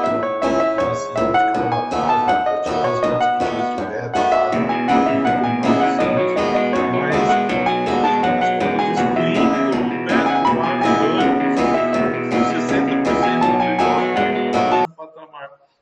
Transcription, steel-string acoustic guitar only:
\new Staff \with { instrumentName = "Steel-string acoustic guitar" } { \time 4/4 \key e \major \tempo 4 = 162 << { r4 <e a cis' e'>8 <cis' e'>8 r2 | r4 <dis a b fis'>4 r4 <dis a b fis'>8 <b fis'>8 | r4 <dis a b fis'>8 <b fis'>8 r4 <dis a b fis'>8 fis'8 | r4 <e gis b e'>8 <b e'>8 r4 <e gis b e'>8 <b e'>8 |
r4 <dis a b fis'>8 <b fis'>8 r4 <dis a b fis'>8 <b fis'>8 | r4 <dis a b fis'>8 <b fis'>8 r2 | r4 <e gis b e'>8 <b e'>8 r4 <e gis b e'>8 <b e'>8 | r4 <e gis b e'>8 <b e'>8 r4 <e gis b e'>8 <b e'>8 |
r4 <e gis b e'>8 <b e'>8 r4 <e gis b e'>8 <b e'>8 | r4 <dis a b fis'>8 <b fis'>8 r4 <dis a b fis'>8 <b fis'>8 | } \\ { a,2 gis,4 a,4 | b,2 fis,2 | b,2 fis,2 | e,2 b,2 |
b,2 fis,2 | b,2 gis,4 fis,4 | e,2 b,2 | e,2 b,2 |
e,2 b,2 | b,2 fis,2 | } >> }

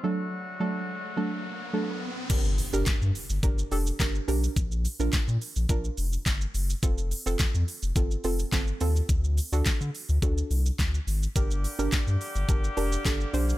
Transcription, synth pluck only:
\new Staff \with { instrumentName = "Synth pluck" } { \time 4/4 \key g \minor \tempo 4 = 106 <fis a d' a'>8 r8 <fis a d' a'>8 r8 <fis a d' a'>8 r8 <fis a d' a'>8 r8 | <d' g' bes'>8 r16 <d' g' bes'>8. r8 <d' g' bes'>16 r16 <d' g' a'>16 r16 <d' g' bes'>16 r16 <d' g' bes'>8 | r8. <d' f' bes'>8. r8 <d' f' bes'>4~ <d' f' bes'>16 r8. | <c' f' a'>8 r16 <c' f' a'>8. r8 <c' f' a'>16 r16 <c' f' a'>16 r16 <c' f' a'>16 r16 <c' f' a'>8 |
r8. <d' fis' a'>8. r8 <d' fis' a'>4~ <d' fis' a'>16 r8. | <d' g' bes'>8 r16 <d' g' bes'>8. r8 <d' g' bes'>16 r16 <d' g' bes'>16 r16 <d' g' a'>16 r16 <d' g' c''>8 | }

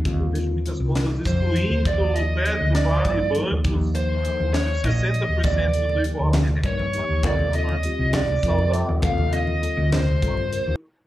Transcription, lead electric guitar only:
\new Staff \with { instrumentName = "Lead electric guitar" } { \time 6/8 \key ees \lydian \tempo 4. = 67 r2 c''4 | d''8 ees''4 d''4 r8 | r8 c''4 des''8 ees''4 | d''4 r4 des''4 |
d''8 ees''4 d''4 r8 | f''8 ees''4 c''4. | }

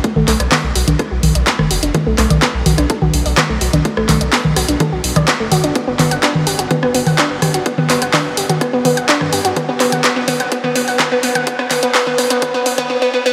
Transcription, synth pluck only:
\new Staff \with { instrumentName = "Synth pluck" } { \time 4/4 \key g \lydian \tempo 4 = 126 a16 a16 a16 d''16 b16 r16 fis'16 d'16 a'16 fis'16 r16 d''16 b16 a16 fis'16 d'16 | a16 a16 a16 d''16 b16 r16 fis'16 d'16 a'16 fis'16 r16 d''16 b16 a16 fis'16 d'16 | a16 a16 a16 d''16 b16 r16 fis'16 d'16 a'16 fis'16 r16 d''16 b16 a16 fis'16 d'16 | b16 b16 b16 fis''16 d'16 r16 g'16 fis'16 b16 b16 b16 fis''16 d'16 r16 g'16 fis'16 |
b16 b16 b16 fis''16 d'16 r16 g'16 fis'16 b16 b16 b16 fis''16 d'16 r16 g'16 fis'16 | b16 b16 b16 fis''16 b16 b16 b16 fis''16 b16 b16 b16 fis''16 b16 b16 b16 fis''16 | b16 b16 b16 b16 b16 b16 b16 b16 b16 b16 b16 b16 b16 b16 b16 b16 | }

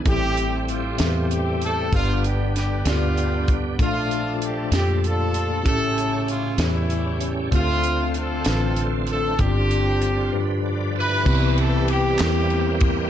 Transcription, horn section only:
\new Staff \with { instrumentName = "Horn section" } { \time 6/8 \key c \major \tempo 4. = 64 << { g'4 f'4 g'8 a'8 | f'8 g'8 g'8 f'4 r8 | f'4 g'8 g'8 a'4 | a'4 f'8 e'4 r8 |
f'4 a'4. a'8 | g'2 r8 b'8~ | b'8 a'8 g'8 g'4 r8 | } \\ { <c' e'>4 c'4. r8 | <b d'>4. <b d'>4. | <a d'>4. r8 <d' f'>4 | <cis' e'>4. <g cis'>4. |
<a c'>4 <c' f'>4. r8 | <c' d'>2 r8 <e' g'>8~ | <e' g'>4 r8 <bes c'>4. | } >> }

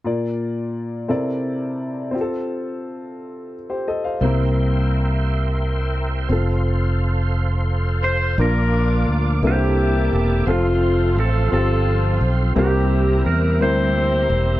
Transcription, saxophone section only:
\new Staff \with { instrumentName = "Saxophone section" } { \time 6/8 \key bes \major \tempo 4. = 57 << { r2. | r2. | r2. | r2 r8 c''8 |
bes'4 r8 g'4. | f'4 a'8 a'4 r8 | g'4 bes'8 c''4. | } \\ { r2. | r2. | r2. | r2. |
<d' f'>4. <bes e'>4. | <a c'>4. <c' f'>4. | <bes e'>4. <e' g'>4. | } >> }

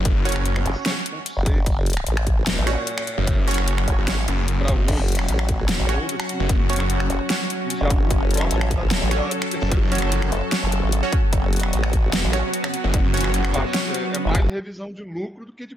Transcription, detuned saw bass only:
\new Staff \with { instrumentName = "Detuned saw bass" } { \clef bass \time 4/4 \key fis \minor \tempo 4 = 149 fis,,8. fis,,8. r2 r8 | r2 e,,16 r4. fis,,16~ | fis,,8. fis,,8. r16 fis,,16 r8 fis,,4. | r2 e,,16 r4. fis,,16~ |
fis,,8. fis,,8. r2 r8 | r2 e,,16 r4. fis,,16~ | fis,,8. fis,,8. r2 r8 | r2 e,,16 r4. fis,,16~ |
fis,,8. fis,,8. r2 r8 | }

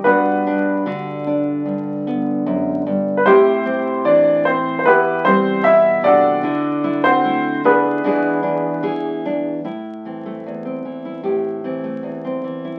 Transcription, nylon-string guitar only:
\new Staff \with { instrumentName = "Nylon-string guitar" } { \time 4/4 \key g \major \tempo 4 = 75 << { <g fis'>8 d'8 fis'8 d'4 b4. | g'8 c'4 r4 g4. | e'8 e'8 e'8 e'8 <e gis d' gis'>8 d'8 gis'8 d'8 | \key a \minor e'8 c'16 a8 c'8 e'16 g'8 c'16 a8 c'8 e'16 | } \\ { g,4 d4 g,4 fis,8 g,8 | a,4 e4 e,4 b,8 c8 | d4 a4 e,4 e4 | a,8 e8 e,8 e8 a,8 e8 e,8 e8 | } >> }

